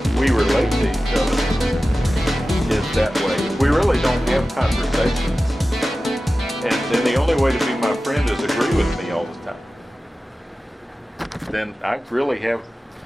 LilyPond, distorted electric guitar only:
\new Staff \with { instrumentName = "Distorted electric guitar" } { \time 4/4 \key e \dorian \tempo 4 = 135 r8. a16 cis'16 r16 a16 r8 g16 g'16 r16 a16 g'16 a16 r16 | r8. e16 g16 r16 e16 r8 d16 d'16 r16 e16 d'16 e16 r16 | r8. e16 g16 r16 e16 r8 d16 d'16 r16 e16 d'16 e16 r16 | r8. a16 cis'16 r16 a16 r8 g16 g'16 r16 a16 g'16 a16 r16 |
r8. a16 cis'16 r16 a16 r8 g16 g'16 r16 a16 g'16 e8 | r1 | }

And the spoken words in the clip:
we relate to each other is that way, if we really don't have conversations, and and the only way to be my friend is agree with me all the time, then I really have